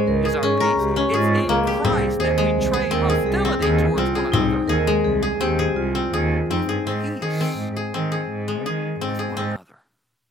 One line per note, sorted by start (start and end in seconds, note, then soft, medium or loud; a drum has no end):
0.00 1.90 G#3 medium
0.00 0.42 C#4 medium
0.00 0.25 G#4 medium
0.07 0.39 C#2 medium
0.07 0.44 A#4 medium
0.25 1.13 G#4 medium
0.43 0.75 G#2 medium
0.43 0.96 C#4 medium
0.43 0.71 G#4 medium
0.60 2.44 A#4 medium
0.60 frame drum soft
0.72 0.79 G#4 medium
0.78 1.10 C#2 medium
0.78 1.16 G4 medium
0.96 1.91 C#4 medium
0.96 frame drum soft
1.14 1.46 G#2 medium
1.14 1.51 F4 medium
1.14 1.73 G#4 medium
1.32 frame drum soft
1.49 1.81 C#2 medium
1.49 4.28 A#3 medium
1.49 1.83 G#4 medium
1.67 2.26 G4 medium
1.67 frame drum soft
1.84 2.16 C2 medium
1.84 2.90 C4 medium
1.84 2.22 G#4 medium
1.84 frame drum medium
2.20 2.36 D#2 medium
2.20 2.73 G#4 medium
2.20 2.88 C5 medium
2.20 frame drum soft
2.38 4.86 G#3 medium
2.56 2.88 C2 medium
2.73 3.09 G#4 medium
2.90 3.23 D#2 medium
2.90 3.44 C4 medium
2.90 3.28 A#4 medium
3.09 3.62 G#4 medium
3.09 frame drum soft
3.26 3.58 C2 medium
3.26 3.59 G#4 medium
3.44 3.97 C4 medium
3.44 frame drum soft
3.61 3.94 D#2 loud
3.61 3.98 G#4 medium
3.61 4.15 G#4 medium
3.80 frame drum soft
3.96 4.29 C2 medium
3.96 4.33 C4 medium
3.96 4.34 F4 medium
4.15 4.69 G#4 medium
4.32 4.65 C2 medium
4.32 5.40 C4 medium
4.32 4.69 D#4 medium
4.32 frame drum medium
4.68 4.85 D#2 medium
4.68 5.22 G#4 medium
4.68 5.05 A#4 medium
4.68 frame drum soft
4.87 6.92 G#3 medium
5.04 5.37 C2 medium
5.04 5.42 G#4 medium
5.23 5.58 G#4 medium
5.23 frame drum soft
5.40 5.73 D#2 medium
5.40 5.95 C4 medium
5.40 5.78 G4 medium
5.59 6.13 G#4 medium
5.59 frame drum soft
5.76 6.09 C2 medium
5.76 6.52 F4 medium
5.76 frame drum soft
5.95 6.50 C4 medium
5.95 frame drum soft
6.13 6.46 D#2 medium
6.13 6.68 G#4 medium
6.32 frame drum soft
6.50 6.67 F2 medium
6.50 6.86 C4 medium
6.50 6.84 D#4 medium
6.68 6.85 G2 medium
6.68 7.22 G#4 medium
6.86 7.19 G#2 medium
6.86 7.40 C4 medium
7.22 7.54 D#3 medium
7.22 7.76 G#4 medium
7.41 7.94 C4 medium
7.58 7.74 G#2 medium
7.76 8.11 G#4 medium
7.94 8.26 D#3 medium
7.94 9.01 C4 medium
8.12 8.66 G#4 medium
8.29 8.66 G#2 medium
8.48 9.56 G#3 medium
8.65 8.97 D#3 medium
8.65 9.19 G#4 medium
9.01 9.33 G#2 medium
9.01 9.36 C4 medium
9.19 9.56 G#4 medium
9.36 9.56 G#2 medium
9.36 9.56 C4 medium